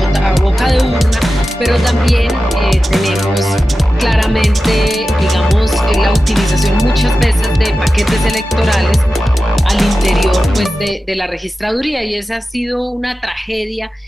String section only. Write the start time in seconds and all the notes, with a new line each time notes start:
Already playing: G3 D4 D5 F5
3.80 A5
10.65 G2 G3 A#4 D5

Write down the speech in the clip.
a, boca de urna, pero también eh, tenemos claramente, digamos, eh, la utilización muchas veces de paquetes electorales al interior pues de, la registraduría y esa ha sido una tragedia